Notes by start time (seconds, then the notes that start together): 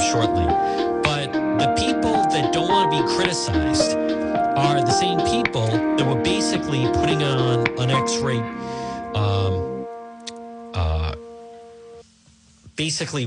Already playing: C2 A#3 D#4 F5
0.23 F4, closed hi-hat
0.48 G4 G5, kick, closed hi-hat
0.78 F4, closed hi-hat
1.05 finger snap, kick, closed hi-hat
1.33 D#4, closed hi-hat
1.59 A#3 F5, kick, closed hi-hat
1.87 D#4, closed hi-hat
2.14 G5, kick, closed hi-hat
2.42 F4, closed hi-hat
2.69 G4 A#5, kick, closed hi-hat
2.98 F4, closed hi-hat
3.25 finger snap, kick, closed hi-hat
3.53 D#4, closed hi-hat
3.79 A#3 D#5, kick, closed hi-hat
4.09 D#4, closed hi-hat
4.34 F5, kick, closed hi-hat
4.63 F4, closed hi-hat
4.89 G4 G5, kick, closed hi-hat
5.17 F4, closed hi-hat
5.45 finger snap, kick, closed hi-hat
5.73 D#4, closed hi-hat
6.00 A#3, kick, closed hi-hat
6.28 D#4, closed hi-hat
6.55 kick, closed hi-hat
6.83 F4, closed hi-hat
7.10 G4, kick, closed hi-hat
7.38 F4, closed hi-hat
7.65 finger snap, kick, closed hi-hat
7.93 C2 A#3 C6, kick